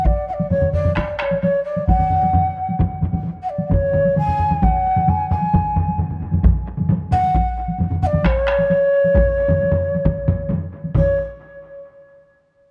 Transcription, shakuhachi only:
0.05 D5
0.28 F#5
0.33 D5
0.50 C#5
0.73 D5
0.96 D5
1.18 C#5 D5
1.41 C#5
1.64 D5
1.87 F#5
3.42 F#5
3.49 D5
3.73 C#5
4.18 G#5
4.63 F#5
5.09 G#5
5.30 G#5
7.12 F#5
8.03 D5 F#5
8.26 C5
8.40 C#5
10.97 C#5

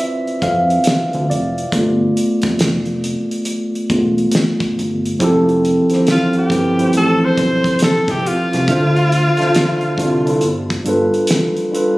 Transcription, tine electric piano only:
Already playing: C4 E4 F4 B4 C5 D5
0.00 E5
0.43 F5
1.30 D5
1.73 A3 B3 F4
3.91 A3 B3 F4
5.19 F3 C4 E4 G4
5.24 A4
5.91 F3 C4 E4 G4
5.95 C5
6.50 F3 C4 E4 G4
6.54 B4
6.78 F3 C4 E4 G4
6.82 C5
8.67 D3 D4 F4 E5
8.71 C5
9.38 D3 D4 F4 E5
9.43 C5
9.97 D3 D4 E4 F4
10.02 D5
10.25 D3 D4 E4 F4
10.29 A4
10.84 G3 D4 F4 A4
10.89 B4
11.71 G3 D4 F4 A4
11.76 B4

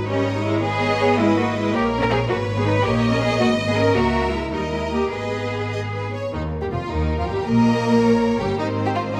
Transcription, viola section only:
0.08 G3
0.35 G3
0.44 G#3
0.63 B3
1.19 G#3
1.38 A#3
1.56 G#3
1.74 A#3
2.01 C#4
2.10 C4
2.29 A#3
2.57 B3
2.66 D#4
2.84 A#3
3.11 C#4
3.21 B3
3.40 A#3
3.68 B3
3.78 C#4
3.96 A#3
4.34 G#3
4.53 G3
4.72 G#3
4.92 A#3
5.13 B3
6.34 D#3
6.62 G3
6.71 F3
6.90 D#3
7.18 F3
7.29 G3
7.47 A#3
8.41 G3
8.59 D#3 C4
9.15 F3 C#4

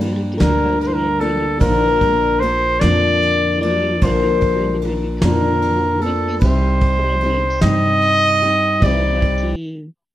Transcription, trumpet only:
0.42 A#4
0.82 A#4
0.87 C5
0.93 A#4
1.20 A4
1.61 A#4
2.40 C5
2.80 D5
3.62 D5
4.03 C5
5.22 A#4
6.02 A4
6.40 C5
7.62 D#5
8.84 D5

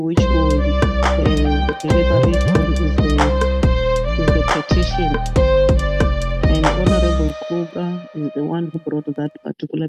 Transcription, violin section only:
0.18 C5
0.61 D5
1.26 D#5
1.47 G5
1.90 C5
2.34 D5
2.99 D#5
3.20 C5
3.63 C5
4.06 D5
4.71 D#5
4.93 G5
5.36 C5
5.79 D5
6.44 D#5
6.65 D5
6.86 D#5

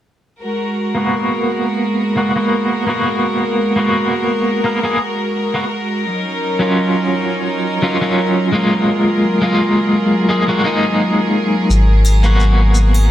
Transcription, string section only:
0.41 G#3 F#4 A#4
6.05 F#3 C#4 D#4
8.87 F4 G#4

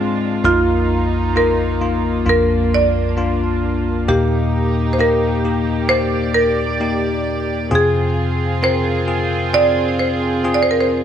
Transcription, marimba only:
0.45 F4
1.37 A#4
2.29 A#4
2.74 D5
4.09 G4
4.93 C5
5.01 A#4
5.89 C5
6.34 A#4
7.75 G#4
8.64 C5
9.54 D5
9.99 C5
10.54 D5
10.63 C5
10.71 A#4
10.81 C5

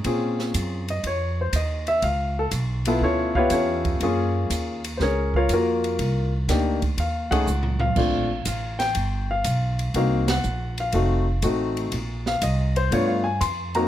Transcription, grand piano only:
0.05 C4 C#4 F4 G#4
0.90 D#5
1.07 C#5
1.41 C5
1.56 D#5
1.88 E5
2.04 F5
2.39 A4
2.87 B3 E4 F4 A4
3.03 C#4 F4 A4 C#5
3.35 B3 F4 G4 B4 C#5 E5 F5
3.52 C#4 F4 A4 C#5
4.03 A#3 C#4 F4 G#4
4.97 C5
5.02 C#4 G#4 A#4 C#5
5.36 F4 A#4 C#5 F5
5.53 A#3 F4 F#4 A#4
6.49 A#3 D4 D#4 G4
7.00 F5
7.31 A3 C#4 D#4 G#4 F#5
7.80 F5
7.97 A3 C4 D4 F4
8.47 F5
8.79 G5
9.31 F5
9.96 A#3 C4 D#4 F#4 F5
10.30 F#5
10.80 F5
10.94 A3 C4 D#4 F#4
11.43 A3 C4 D#4 F#4
12.28 F5
12.43 D#5
12.77 C5
12.92 A3 B3 D4 F4 C#5
13.08 F5
13.24 G#5
13.41 C6
13.75 A#3 C4 D#4 F#4 A#5

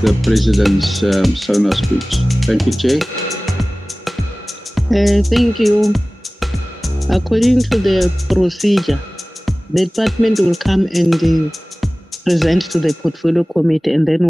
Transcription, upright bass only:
0.07 B1
0.65 D#2
1.71 B1
2.12 B1
4.77 C#2
5.36 E2
6.42 C#2
6.84 C#2
7.13 E2
7.42 G#1
8.01 C#2

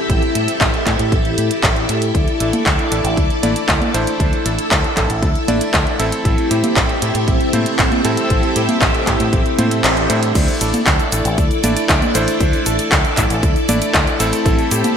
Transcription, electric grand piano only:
2.40 A3 D4 E4 A4
2.92 A3 D4 E4 A4
3.43 A3 D4 E4 D5
3.94 A3 D4 E4 C5
4.46 A3 D4 E4 A4
4.97 A3 D4 E4 A4
5.48 A3 D4 E4 D5
6.00 A3 C4 E4 A4
6.51 A3 C4 E4 G4
7.02 A3 C4 E4 G4
7.53 A3 C4 E4 C5
8.05 A3 C4 E4 A4
8.56 A3 C4 E4 G4
9.07 A3 C4 E4 G4
9.59 A3 C4 E4 C5
10.10 A3 D4 E4 C5
10.61 A3 D4 E4 A4
11.12 A3 D4 E4 A4
11.64 A3 D4 E4 D5
12.15 A3 D4 E4 C5
12.66 A3 D4 E4 A4
13.17 A3 D4 E4 A4
13.69 A3 D4 E4 D5
14.20 A3 C4 E4 A4
14.71 A3 C4 E4 G4

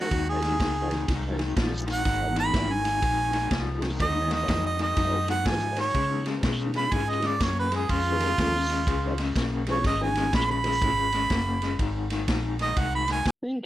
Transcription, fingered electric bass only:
0.11 D#2
0.60 C#2
1.08 C2
1.57 A#1
2.05 G#1
2.54 G#1
3.02 A#1
3.51 C2
4.00 D#2
4.48 F2
4.97 F#2
5.46 G#2
5.95 C#3
6.43 B2
6.92 G#2
7.41 F#2
7.89 F2
8.38 D#2
8.87 C#2
9.36 B1
9.85 G#1
10.33 A#1
10.82 G#1
11.31 F#1
11.79 G#1
12.28 A#1
12.77 C2
13.26 C#2

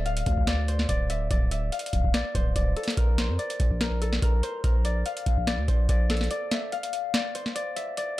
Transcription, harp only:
Already playing: A4 C5 D5 E5
0.06 F5
0.47 D5
0.68 C5
0.89 D5
1.10 E5
1.31 D5
1.51 E5
1.72 F5
2.14 D5
2.35 C5
2.56 D5
2.76 A4
2.97 A#4
3.18 C5
3.39 D5
3.81 A#4
4.02 A4
4.22 A#4
4.43 C5
4.64 A#4
4.85 D5
5.06 F5
5.47 D5
5.68 C5
5.89 D5
6.10 A4
6.31 D5
6.51 E5
6.72 F5
7.14 D5
7.35 C5
7.55 D5
7.76 E5
7.97 D5

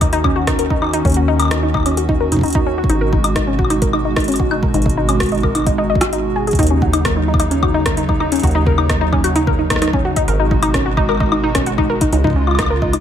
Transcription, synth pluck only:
0.01 D#4
0.13 D#4
0.24 C#4
0.36 F#4
0.47 D#4
0.59 A#4
0.70 D#4
0.82 D#4
0.93 D#4
1.05 C#4
1.17 F#4
1.28 D#4
1.40 A#4
1.51 D#4
1.63 D#4
1.74 D#4
1.86 C#4
1.97 F#4
2.09 D#4
2.20 A#4
2.32 D#4
2.43 D#4
2.55 D#4
2.66 C#4
2.78 F#4
2.89 D#4
3.01 A#4
3.13 D#4
3.24 D#4
3.36 D#4
3.47 C#4
3.59 F#4
3.70 D#4
3.82 A#4
3.93 D#4
4.05 D#4
4.17 D#4
4.28 C#4
4.40 F#4
4.51 D#4
4.63 A#4
4.74 D#4
4.86 D#4
4.97 D#4
5.09 C#4
5.20 F#4
5.32 D#4
5.44 A#4
5.55 D#4
5.67 D#4
5.78 D#4
5.90 D#5
6.01 F#4
6.13 D#4
6.36 G#4
6.47 G#4
6.59 D#4
6.70 C#4
6.82 F#4
6.93 D#4
7.05 A#4
7.17 D#4
7.28 D#4
7.40 D#4
7.51 C#4
7.63 F#4
7.74 D#4
7.86 A#4
7.97 D#4
8.09 D#4
8.20 D#4
8.32 C#4
8.43 F#4
8.55 D#4
8.66 A#4
8.78 D#4
8.90 D#4
9.01 D#4
9.13 C#4
9.24 F#4
9.36 D#4
9.47 A#4
9.59 D#4
9.70 D#4
9.82 D#4
9.93 C#4
10.05 F#4
10.16 D#4
10.28 A#4
10.40 D#4
10.51 D#4
10.63 D#4
10.74 C#4
10.86 F#4
10.97 D#4
11.09 A#4
11.20 D#4
11.32 D#4
11.43 D#4
11.55 C#4
11.67 F#4
11.78 D#4
11.90 A#4
12.01 D#4
12.13 D#4
12.24 D#4
12.36 C#4
12.47 F4
12.59 D#4
12.70 A#4
12.82 D#4
12.93 D#4

